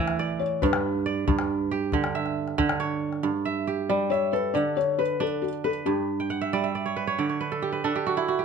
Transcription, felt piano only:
0, 0, Header, 1, 2, 480
1, 0, Start_track
1, 0, Tempo, 437637
1, 677, Time_signature, 12, 3, 24, 8
1, 9267, End_track
2, 0, Start_track
2, 0, Title_t, "Felt piano"
2, 0, Program_c, 0, 0
2, 0, Note_on_c, 0, 76, 81
2, 431, Note_on_c, 0, 73, 72
2, 451, Note_off_c, 0, 76, 0
2, 679, Note_on_c, 0, 71, 85
2, 681, Note_off_c, 0, 73, 0
2, 3030, Note_off_c, 0, 71, 0
2, 4271, Note_on_c, 0, 74, 83
2, 4495, Note_off_c, 0, 74, 0
2, 4496, Note_on_c, 0, 73, 84
2, 4727, Note_off_c, 0, 73, 0
2, 4746, Note_on_c, 0, 71, 70
2, 4972, Note_off_c, 0, 71, 0
2, 4977, Note_on_c, 0, 74, 80
2, 5208, Note_off_c, 0, 74, 0
2, 5228, Note_on_c, 0, 73, 80
2, 5467, Note_on_c, 0, 71, 79
2, 5478, Note_off_c, 0, 73, 0
2, 5713, Note_on_c, 0, 69, 73
2, 5718, Note_off_c, 0, 71, 0
2, 5942, Note_on_c, 0, 66, 61
2, 5961, Note_off_c, 0, 69, 0
2, 5997, Note_off_c, 0, 66, 0
2, 6192, Note_on_c, 0, 69, 71
2, 6247, Note_off_c, 0, 69, 0
2, 6423, Note_on_c, 0, 67, 72
2, 7106, Note_off_c, 0, 67, 0
2, 9267, End_track
0, 0, End_of_file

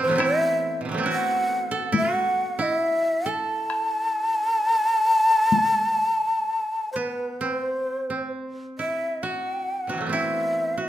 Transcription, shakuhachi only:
0, 0, Header, 1, 2, 480
1, 0, Start_track
1, 0, Tempo, 878477
1, 109, Time_signature, 4, 2, 24, 8
1, 2511, Tempo, 934579
1, 4431, Tempo, 888889
1, 5806, End_track
2, 0, Start_track
2, 0, Title_t, "Shakuhachi"
2, 0, Program_c, 0, 77
2, 9, Note_on_c, 0, 72, 72
2, 111, Note_off_c, 0, 72, 0
2, 130, Note_on_c, 0, 76, 94
2, 432, Note_off_c, 0, 76, 0
2, 613, Note_on_c, 0, 78, 96
2, 1052, Note_off_c, 0, 78, 0
2, 1075, Note_on_c, 0, 76, 90
2, 1173, Note_off_c, 0, 76, 0
2, 1173, Note_on_c, 0, 78, 90
2, 1431, Note_on_c, 0, 75, 88
2, 1439, Note_off_c, 0, 78, 0
2, 1508, Note_off_c, 0, 75, 0
2, 1508, Note_on_c, 0, 76, 88
2, 1802, Note_on_c, 0, 81, 99
2, 1810, Note_off_c, 0, 76, 0
2, 3706, Note_off_c, 0, 81, 0
2, 3709, Note_on_c, 0, 72, 64
2, 3733, Note_on_c, 0, 71, 70
2, 3738, Note_off_c, 0, 72, 0
2, 3954, Note_off_c, 0, 71, 0
2, 3954, Note_on_c, 0, 71, 78
2, 4015, Note_off_c, 0, 71, 0
2, 4015, Note_on_c, 0, 72, 78
2, 4430, Note_off_c, 0, 72, 0
2, 4675, Note_on_c, 0, 76, 75
2, 4912, Note_on_c, 0, 78, 75
2, 4920, Note_off_c, 0, 76, 0
2, 5388, Note_off_c, 0, 78, 0
2, 5391, Note_on_c, 0, 76, 77
2, 5806, Note_off_c, 0, 76, 0
2, 5806, End_track
0, 0, End_of_file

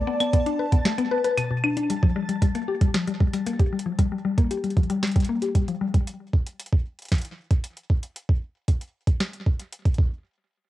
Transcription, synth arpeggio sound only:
0, 0, Header, 1, 2, 480
1, 0, Start_track
1, 0, Tempo, 521739
1, 1746, Time_signature, 4, 2, 24, 8
1, 9835, End_track
2, 0, Start_track
2, 0, Title_t, "Synth arpeggio sound"
2, 0, Program_c, 0, 84
2, 66, Note_on_c, 0, 59, 106
2, 103, Note_off_c, 0, 59, 0
2, 187, Note_on_c, 0, 59, 77
2, 223, Note_off_c, 0, 59, 0
2, 306, Note_on_c, 0, 59, 101
2, 367, Note_off_c, 0, 59, 0
2, 425, Note_on_c, 0, 62, 104
2, 487, Note_off_c, 0, 62, 0
2, 546, Note_on_c, 0, 71, 78
2, 608, Note_off_c, 0, 71, 0
2, 666, Note_on_c, 0, 59, 81
2, 703, Note_off_c, 0, 59, 0
2, 786, Note_on_c, 0, 57, 83
2, 848, Note_off_c, 0, 57, 0
2, 906, Note_on_c, 0, 59, 106
2, 943, Note_off_c, 0, 59, 0
2, 1027, Note_on_c, 0, 71, 104
2, 1119, Note_off_c, 0, 71, 0
2, 1147, Note_on_c, 0, 71, 99
2, 1239, Note_off_c, 0, 71, 0
2, 1267, Note_on_c, 0, 47, 83
2, 1304, Note_off_c, 0, 47, 0
2, 1387, Note_on_c, 0, 47, 77
2, 1448, Note_off_c, 0, 47, 0
2, 1508, Note_on_c, 0, 62, 75
2, 1544, Note_off_c, 0, 62, 0
2, 1628, Note_on_c, 0, 62, 78
2, 1719, Note_off_c, 0, 62, 0
2, 1749, Note_on_c, 0, 55, 83
2, 1784, Note_off_c, 0, 55, 0
2, 1868, Note_on_c, 0, 53, 79
2, 1929, Note_off_c, 0, 53, 0
2, 1988, Note_on_c, 0, 55, 102
2, 2024, Note_off_c, 0, 55, 0
2, 2107, Note_on_c, 0, 55, 76
2, 2144, Note_off_c, 0, 55, 0
2, 2227, Note_on_c, 0, 55, 98
2, 2288, Note_off_c, 0, 55, 0
2, 2347, Note_on_c, 0, 58, 100
2, 2408, Note_off_c, 0, 58, 0
2, 2467, Note_on_c, 0, 67, 78
2, 2528, Note_off_c, 0, 67, 0
2, 2588, Note_on_c, 0, 55, 80
2, 2624, Note_off_c, 0, 55, 0
2, 2707, Note_on_c, 0, 53, 80
2, 2768, Note_off_c, 0, 53, 0
2, 2827, Note_on_c, 0, 55, 103
2, 2864, Note_off_c, 0, 55, 0
2, 2948, Note_on_c, 0, 55, 77
2, 2984, Note_off_c, 0, 55, 0
2, 3067, Note_on_c, 0, 55, 102
2, 3128, Note_off_c, 0, 55, 0
2, 3187, Note_on_c, 0, 58, 100
2, 3248, Note_off_c, 0, 58, 0
2, 3306, Note_on_c, 0, 67, 78
2, 3368, Note_off_c, 0, 67, 0
2, 3426, Note_on_c, 0, 55, 73
2, 3463, Note_off_c, 0, 55, 0
2, 3548, Note_on_c, 0, 53, 76
2, 3609, Note_off_c, 0, 53, 0
2, 3667, Note_on_c, 0, 55, 102
2, 3704, Note_off_c, 0, 55, 0
2, 3788, Note_on_c, 0, 55, 79
2, 3824, Note_off_c, 0, 55, 0
2, 3907, Note_on_c, 0, 55, 101
2, 3968, Note_off_c, 0, 55, 0
2, 4027, Note_on_c, 0, 58, 104
2, 4088, Note_off_c, 0, 58, 0
2, 4146, Note_on_c, 0, 67, 81
2, 4208, Note_off_c, 0, 67, 0
2, 4266, Note_on_c, 0, 55, 76
2, 4303, Note_off_c, 0, 55, 0
2, 4385, Note_on_c, 0, 53, 74
2, 4447, Note_off_c, 0, 53, 0
2, 4505, Note_on_c, 0, 55, 104
2, 4543, Note_off_c, 0, 55, 0
2, 4627, Note_on_c, 0, 55, 80
2, 4663, Note_off_c, 0, 55, 0
2, 4746, Note_on_c, 0, 55, 102
2, 4808, Note_off_c, 0, 55, 0
2, 4867, Note_on_c, 0, 58, 98
2, 4928, Note_off_c, 0, 58, 0
2, 4986, Note_on_c, 0, 67, 72
2, 5047, Note_off_c, 0, 67, 0
2, 5106, Note_on_c, 0, 55, 79
2, 5143, Note_off_c, 0, 55, 0
2, 5226, Note_on_c, 0, 53, 75
2, 5288, Note_off_c, 0, 53, 0
2, 5345, Note_on_c, 0, 55, 103
2, 5383, Note_off_c, 0, 55, 0
2, 5466, Note_on_c, 0, 55, 77
2, 5503, Note_off_c, 0, 55, 0
2, 9835, End_track
0, 0, End_of_file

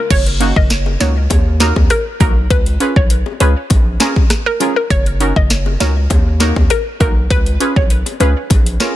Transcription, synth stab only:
0, 0, Header, 1, 2, 480
1, 0, Start_track
1, 0, Key_signature, 6, "major"
1, 0, Tempo, 600000
1, 84, Time_signature, 4, 2, 24, 8
1, 7165, End_track
2, 0, Start_track
2, 0, Title_t, "Synth stab"
2, 0, Program_c, 0, 62
2, 320, Note_on_c, 0, 58, 80
2, 323, Note_on_c, 0, 61, 73
2, 326, Note_on_c, 0, 63, 74
2, 328, Note_on_c, 0, 66, 88
2, 424, Note_off_c, 0, 58, 0
2, 425, Note_off_c, 0, 61, 0
2, 427, Note_off_c, 0, 63, 0
2, 428, Note_off_c, 0, 66, 0
2, 800, Note_on_c, 0, 58, 80
2, 803, Note_on_c, 0, 61, 71
2, 806, Note_on_c, 0, 63, 71
2, 808, Note_on_c, 0, 66, 88
2, 904, Note_off_c, 0, 58, 0
2, 905, Note_off_c, 0, 61, 0
2, 907, Note_off_c, 0, 63, 0
2, 908, Note_off_c, 0, 66, 0
2, 1280, Note_on_c, 0, 58, 94
2, 1283, Note_on_c, 0, 63, 85
2, 1285, Note_on_c, 0, 66, 86
2, 1288, Note_on_c, 0, 70, 104
2, 1384, Note_off_c, 0, 58, 0
2, 1385, Note_off_c, 0, 63, 0
2, 1386, Note_off_c, 0, 66, 0
2, 1388, Note_off_c, 0, 70, 0
2, 1760, Note_on_c, 0, 58, 79
2, 1763, Note_on_c, 0, 63, 70
2, 1765, Note_on_c, 0, 66, 70
2, 1768, Note_on_c, 0, 70, 84
2, 1864, Note_off_c, 0, 58, 0
2, 1865, Note_off_c, 0, 63, 0
2, 1866, Note_off_c, 0, 66, 0
2, 1868, Note_off_c, 0, 70, 0
2, 2240, Note_on_c, 0, 61, 77
2, 2243, Note_on_c, 0, 65, 75
2, 2245, Note_on_c, 0, 68, 71
2, 2248, Note_on_c, 0, 71, 91
2, 2344, Note_off_c, 0, 61, 0
2, 2345, Note_off_c, 0, 65, 0
2, 2346, Note_off_c, 0, 68, 0
2, 2348, Note_off_c, 0, 71, 0
2, 2720, Note_on_c, 0, 61, 79
2, 2723, Note_on_c, 0, 65, 72
2, 2725, Note_on_c, 0, 68, 73
2, 2728, Note_on_c, 0, 71, 85
2, 2824, Note_off_c, 0, 61, 0
2, 2825, Note_off_c, 0, 65, 0
2, 2826, Note_off_c, 0, 68, 0
2, 2828, Note_off_c, 0, 71, 0
2, 3201, Note_on_c, 0, 61, 97
2, 3203, Note_on_c, 0, 65, 85
2, 3205, Note_on_c, 0, 68, 84
2, 3208, Note_on_c, 0, 70, 104
2, 3304, Note_off_c, 0, 61, 0
2, 3305, Note_off_c, 0, 65, 0
2, 3306, Note_off_c, 0, 68, 0
2, 3308, Note_off_c, 0, 70, 0
2, 3680, Note_on_c, 0, 61, 78
2, 3683, Note_on_c, 0, 65, 73
2, 3686, Note_on_c, 0, 68, 73
2, 3688, Note_on_c, 0, 70, 85
2, 3784, Note_off_c, 0, 61, 0
2, 3785, Note_off_c, 0, 65, 0
2, 3787, Note_off_c, 0, 68, 0
2, 3788, Note_off_c, 0, 70, 0
2, 4160, Note_on_c, 0, 61, 79
2, 4163, Note_on_c, 0, 63, 71
2, 4165, Note_on_c, 0, 66, 74
2, 4168, Note_on_c, 0, 70, 86
2, 4264, Note_off_c, 0, 61, 0
2, 4265, Note_off_c, 0, 63, 0
2, 4266, Note_off_c, 0, 66, 0
2, 4268, Note_off_c, 0, 70, 0
2, 4640, Note_on_c, 0, 61, 77
2, 4643, Note_on_c, 0, 63, 75
2, 4645, Note_on_c, 0, 66, 71
2, 4648, Note_on_c, 0, 70, 91
2, 4744, Note_off_c, 0, 61, 0
2, 4745, Note_off_c, 0, 63, 0
2, 4746, Note_off_c, 0, 66, 0
2, 4748, Note_off_c, 0, 70, 0
2, 5120, Note_on_c, 0, 58, 98
2, 5122, Note_on_c, 0, 63, 83
2, 5125, Note_on_c, 0, 66, 84
2, 5127, Note_on_c, 0, 70, 105
2, 5224, Note_off_c, 0, 58, 0
2, 5225, Note_off_c, 0, 63, 0
2, 5226, Note_off_c, 0, 66, 0
2, 5227, Note_off_c, 0, 70, 0
2, 5600, Note_on_c, 0, 58, 77
2, 5603, Note_on_c, 0, 63, 70
2, 5605, Note_on_c, 0, 66, 71
2, 5608, Note_on_c, 0, 70, 89
2, 5704, Note_off_c, 0, 58, 0
2, 5705, Note_off_c, 0, 63, 0
2, 5706, Note_off_c, 0, 66, 0
2, 5708, Note_off_c, 0, 70, 0
2, 6080, Note_on_c, 0, 61, 82
2, 6083, Note_on_c, 0, 65, 73
2, 6086, Note_on_c, 0, 68, 74
2, 6088, Note_on_c, 0, 71, 89
2, 6184, Note_off_c, 0, 61, 0
2, 6185, Note_off_c, 0, 65, 0
2, 6186, Note_off_c, 0, 68, 0
2, 6188, Note_off_c, 0, 71, 0
2, 6560, Note_on_c, 0, 61, 76
2, 6563, Note_on_c, 0, 65, 69
2, 6566, Note_on_c, 0, 68, 75
2, 6568, Note_on_c, 0, 71, 87
2, 6664, Note_off_c, 0, 61, 0
2, 6665, Note_off_c, 0, 65, 0
2, 6666, Note_off_c, 0, 68, 0
2, 6668, Note_off_c, 0, 71, 0
2, 7040, Note_on_c, 0, 61, 92
2, 7043, Note_on_c, 0, 65, 90
2, 7045, Note_on_c, 0, 68, 82
2, 7048, Note_on_c, 0, 70, 100
2, 7144, Note_off_c, 0, 61, 0
2, 7145, Note_off_c, 0, 65, 0
2, 7146, Note_off_c, 0, 68, 0
2, 7148, Note_off_c, 0, 70, 0
2, 7165, End_track
0, 0, End_of_file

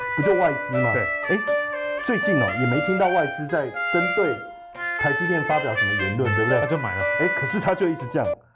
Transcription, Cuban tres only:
0, 0, Header, 1, 2, 480
1, 0, Start_track
1, 0, Tempo, 500835
1, 701, Time_signature, 4, 2, 24, 8
1, 7989, End_track
2, 0, Start_track
2, 0, Title_t, "Cuban tres"
2, 0, Program_c, 0, 25
2, 0, Note_on_c, 0, 71, 67
2, 210, Note_off_c, 0, 71, 0
2, 214, Note_on_c, 0, 62, 62
2, 683, Note_off_c, 0, 62, 0
2, 696, Note_on_c, 0, 62, 63
2, 1164, Note_off_c, 0, 62, 0
2, 1174, Note_on_c, 0, 69, 65
2, 1410, Note_off_c, 0, 69, 0
2, 1411, Note_on_c, 0, 62, 88
2, 1882, Note_off_c, 0, 62, 0
2, 1896, Note_on_c, 0, 65, 62
2, 2132, Note_off_c, 0, 65, 0
2, 2134, Note_on_c, 0, 62, 73
2, 2371, Note_off_c, 0, 62, 0
2, 2376, Note_on_c, 0, 65, 75
2, 2612, Note_off_c, 0, 65, 0
2, 2615, Note_on_c, 0, 74, 63
2, 2852, Note_off_c, 0, 74, 0
2, 2857, Note_on_c, 0, 65, 67
2, 3326, Note_off_c, 0, 65, 0
2, 3345, Note_on_c, 0, 68, 76
2, 3810, Note_off_c, 0, 68, 0
2, 3824, Note_on_c, 0, 74, 68
2, 4057, Note_off_c, 0, 74, 0
2, 4064, Note_on_c, 0, 65, 69
2, 4530, Note_off_c, 0, 65, 0
2, 4547, Note_on_c, 0, 60, 70
2, 5011, Note_off_c, 0, 60, 0
2, 5028, Note_on_c, 0, 69, 71
2, 5259, Note_off_c, 0, 69, 0
2, 5269, Note_on_c, 0, 60, 86
2, 5732, Note_off_c, 0, 60, 0
2, 5748, Note_on_c, 0, 65, 69
2, 5978, Note_off_c, 0, 65, 0
2, 5987, Note_on_c, 0, 60, 80
2, 6218, Note_off_c, 0, 60, 0
2, 6227, Note_on_c, 0, 62, 73
2, 6458, Note_off_c, 0, 62, 0
2, 6466, Note_on_c, 0, 71, 65
2, 6697, Note_off_c, 0, 71, 0
2, 6705, Note_on_c, 0, 62, 70
2, 7169, Note_off_c, 0, 62, 0
2, 7184, Note_on_c, 0, 65, 81
2, 7647, Note_off_c, 0, 65, 0
2, 7663, Note_on_c, 0, 71, 66
2, 7894, Note_off_c, 0, 71, 0
2, 7902, Note_on_c, 0, 62, 68
2, 7989, Note_off_c, 0, 62, 0
2, 7989, End_track
0, 0, End_of_file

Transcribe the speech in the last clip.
不就外资吗？对，哎。最近哦，也没听到外资在针对台积电发表什么言论，对不对？他就买了，哎，可是他就一直这样